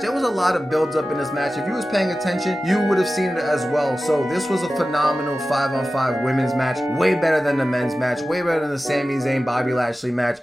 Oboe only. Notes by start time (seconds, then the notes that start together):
0.02 F#5
0.37 F5
0.70 D#5
1.35 F#5
2.68 G#5
3.33 F#5
4.02 B5
4.69 A#5
5.39 G#5
5.74 F#5
6.10 G#5
6.43 A5
7.47 B5
7.81 A5
8.16 G#5
8.85 F#5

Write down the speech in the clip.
There was a lot of builds up in this match. If you was paying attention, you would have seen it as well. So this was a phenomenal five on five women's match. Way better than the men's match. Way better than the Sami Zayn Bobby Lashley match.